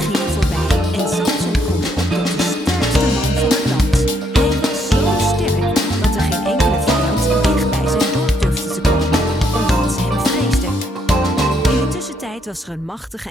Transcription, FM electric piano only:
0.00 0.70 G3 medium
0.00 0.72 C4 medium
0.00 0.71 D#4 medium
0.00 0.71 F4 medium
0.00 0.72 A#4 medium
0.70 0.94 G3 medium
0.70 0.94 D4 medium
0.70 0.94 D#4 medium
0.70 0.95 F4 medium
0.70 0.95 A4 medium
0.98 1.95 G3 medium
0.98 1.95 D4 medium
0.98 1.95 D#4 medium
0.98 1.95 F4 medium
0.98 1.05 G#4 medium
1.05 1.98 A4 medium
2.94 3.91 G3 medium
2.94 3.91 C4 medium
2.94 3.91 D4 medium
2.94 3.91 D#4 medium
2.94 3.92 A#4 loud
4.35 4.90 G3 medium
4.35 4.91 C4 medium
4.35 4.91 D4 medium
4.35 4.92 D#4 medium
4.35 4.92 A#4 medium
4.91 5.87 G3 medium
4.91 5.87 A#3 medium
4.91 5.88 D4 medium
4.91 5.88 F4 medium
4.91 5.88 A4 loud
6.04 6.17 A5 medium
6.18 6.31 G5 medium
6.32 6.45 F5 medium
6.46 6.59 D5 medium
6.59 6.73 C5 medium
6.74 7.00 A#4 medium
6.87 7.35 G#3 loud
6.87 7.36 C#4 medium
6.87 7.36 D#4 medium
6.87 7.36 E4 medium
6.87 7.36 B4 loud
7.44 8.40 G3 medium
7.44 8.40 C4 medium
7.44 8.41 D4 medium
7.44 8.41 D#4 medium
7.44 8.41 A#4 loud
8.85 9.11 G3 medium
8.85 9.13 C4 medium
8.85 9.11 D4 medium
8.85 9.12 D#4 medium
8.85 9.13 A#4 loud
9.12 9.60 G3 medium
9.12 9.60 D4 medium
9.12 9.61 D#4 medium
9.12 9.61 F4 medium
9.12 9.61 A4 loud
9.69 10.65 G3 medium
9.69 10.65 C4 medium
9.69 10.65 D4 medium
9.69 10.66 F4 medium
9.69 10.66 A#4 loud
11.09 11.64 G3 medium
11.09 11.63 C4 medium
11.09 11.64 D4 medium
11.09 11.66 F4 medium
11.09 11.66 A4 medium
11.65 11.91 G3 medium
11.65 11.91 C4 medium
11.65 11.91 D4 medium
11.65 11.91 D#4 medium
11.65 11.91 A#4 medium

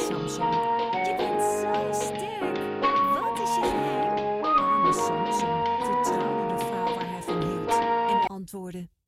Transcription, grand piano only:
0.00 0.49 F3 medium
0.00 0.50 A#3 medium
0.00 0.50 D#4 medium
0.00 0.50 G#4 medium
1.19 1.71 D#3 medium
1.19 1.71 G#3 medium
1.19 1.71 C#4 medium
1.19 1.71 F#4 medium
2.41 2.93 D#3 medium
2.41 2.93 G#3 medium
2.41 2.93 C#4 medium
2.41 2.93 F#4 medium
3.62 4.14 D#3 medium
3.62 4.14 G#3 medium
3.62 4.14 C#4 medium
3.62 4.15 F#4 medium
4.84 5.36 D#3 medium
4.84 5.36 G#3 medium
4.84 5.36 C#4 medium
4.84 5.36 F#4 medium
6.05 6.58 D#3 medium
6.05 6.58 G#3 medium
6.05 6.58 C#4 medium
6.05 6.58 F#4 medium
7.27 7.79 F3 medium
7.27 7.80 A#3 medium
7.27 7.80 D#4 medium
7.27 7.80 G#4 medium

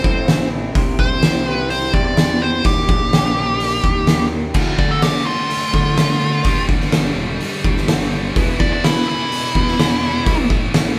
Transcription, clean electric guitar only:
0.03 0.53 A2 medium
0.03 0.52 E3 medium
0.03 0.25 A3 medium
0.03 0.26 C4 medium
0.03 0.27 E4 medium
0.03 0.28 A4 medium
0.26 0.52 A3 medium
0.26 0.51 C4 medium
0.26 0.50 E4 medium
0.26 0.49 A4 medium
0.50 0.75 A3 soft
0.50 0.74 C4 medium
0.50 0.74 E4 medium
0.50 0.73 A4 medium
0.75 1.23 C3 medium
0.75 1.48 G3 medium
0.75 1.00 C4 medium
0.75 0.99 E4 medium
0.75 0.99 G4 medium
0.75 0.97 C5 loud
0.98 1.21 C4 medium
0.98 1.22 E4 medium
0.98 1.24 G4 medium
0.98 1.24 C5 medium
1.22 1.46 C4 medium
1.22 1.46 E4 medium
1.22 1.46 G4 medium
1.22 1.45 C5 medium
1.46 1.95 C3 medium
1.46 1.95 G3 medium
1.46 1.68 C4 medium
1.46 1.69 E4 medium
1.46 1.70 G4 medium
1.46 1.71 C5 medium
1.69 1.94 C4 medium
1.69 1.93 E4 medium
1.69 1.93 G4 medium
1.69 1.92 C5 medium
1.93 2.42 C3 medium
1.93 2.42 G3 medium
1.93 2.15 C4 medium
1.93 2.17 E4 medium
1.93 2.17 G4 medium
1.93 2.18 C5 medium
2.17 2.42 C4 medium
2.17 2.40 E4 medium
2.17 2.39 G4 medium
2.17 2.38 C5 medium
2.39 2.64 C4 soft
2.39 2.64 E4 medium
2.39 2.63 G4 medium
2.39 2.63 C5 medium
2.64 3.12 D#2 medium
2.64 3.10 A#2 medium
2.64 2.90 D#3 medium
2.64 2.88 G3 loud
2.64 2.87 G4 loud
2.88 3.11 D#3 medium
2.88 3.12 G3 medium
2.88 3.13 G4 medium
3.11 3.36 A#2 medium
3.11 3.36 D#3 medium
3.11 3.35 G3 medium
3.11 3.34 G4 medium
3.35 3.85 D#2 medium
3.35 3.57 A#2 medium
3.35 3.59 D#3 medium
3.35 3.60 G3 medium
3.35 3.60 G4 loud
3.59 3.84 A#2 medium
3.59 3.83 D#3 medium
3.59 3.83 G3 medium
3.59 3.81 G4 medium
3.82 4.32 D#2 medium
3.82 4.05 A#2 medium
3.82 4.07 D#3 medium
3.82 4.08 G3 medium
3.82 4.09 G4 loud
4.06 4.53 A#2 medium
4.06 4.32 D#3 medium
4.06 4.31 G3 medium
4.06 4.29 G4 medium
4.30 4.55 D#3 medium
4.30 4.54 G3 medium
4.30 4.53 G4 medium
4.54 4.77 D2 medium
4.54 4.77 A2 medium
4.54 4.78 D3 medium
4.78 5.00 D2 medium
4.78 5.00 A2 medium
5.02 5.24 D2 medium
5.02 5.25 A2 medium
5.02 5.25 D3 loud
5.26 5.47 D2 medium
5.26 5.48 A2 medium
5.49 5.71 D2 medium
5.49 5.71 A2 medium
5.73 5.96 D2 medium
5.73 5.96 A2 medium
5.73 5.97 D3 loud
5.97 6.19 D2 medium
6.21 6.42 D2 medium
6.21 6.42 A2 medium
6.44 6.67 G2 medium
6.44 6.67 D3 medium
6.44 6.67 G3 loud
6.68 6.90 G2 medium
6.68 6.90 D3 medium
6.92 7.15 G2 medium
6.92 7.15 D3 medium
6.92 7.15 G3 medium
7.16 7.38 G2 medium
7.16 7.38 D3 medium
7.40 7.61 G2 medium
7.40 7.62 D3 medium
7.63 7.86 G2 medium
7.63 7.87 D3 medium
7.63 7.87 G3 loud
7.88 8.10 G2 medium
7.88 8.10 D3 medium
8.13 8.34 G2 medium
8.13 8.34 D3 medium
8.36 8.58 E2 medium
8.36 8.59 B2 medium
8.36 8.59 E3 medium
8.60 8.81 E2 medium
8.60 8.81 B2 medium
8.83 9.06 E2 medium
8.83 9.06 B2 loud
8.83 9.06 E3 medium
9.07 9.28 E2 medium
9.07 9.29 B2 medium
9.31 9.52 E2 medium
9.31 9.52 B2 medium
9.54 9.77 E2 medium
9.54 9.77 B2 medium
9.54 9.78 E3 loud
10.02 10.24 E2 medium
10.02 10.24 B2 medium
10.26 10.48 A2 medium
10.26 10.49 E3 medium
10.26 10.49 A3 medium
10.50 10.71 A2 medium
10.50 10.72 E3 medium
10.73 10.96 A2 medium
10.73 10.96 E3 medium
10.73 10.97 A3 medium

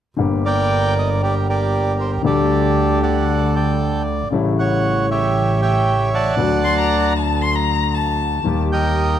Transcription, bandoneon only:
0.46 1.22 A#4 medium
0.46 1.22 D5 medium
0.46 0.94 G5 medium
0.99 1.10 D#5 medium
1.23 1.47 G4 medium
1.23 1.48 A#4 medium
1.23 1.35 D5 medium
1.49 2.22 G4 medium
1.49 2.22 A#4 medium
1.49 1.97 D5 medium
2.00 2.12 C5 medium
2.26 3.25 G4 medium
2.26 3.02 A4 medium
2.26 2.99 D5 medium
3.03 4.02 A4 medium
3.03 3.54 D5 medium
3.03 3.56 F#5 medium
3.56 4.29 D5 medium
3.56 4.03 G5 medium
4.59 5.10 C#5 medium
4.59 5.06 F#5 medium
5.11 6.10 G4 soft
5.11 5.61 C#5 medium
5.11 5.61 E5 medium
5.62 6.35 C#5 medium
5.62 6.35 E5 medium
5.62 6.10 G5 medium
6.14 7.13 D5 medium
6.14 7.13 F#5 medium
6.14 7.13 A5 medium
8.72 9.20 A#4 medium
8.72 9.20 D#5 medium
8.72 9.20 G5 medium

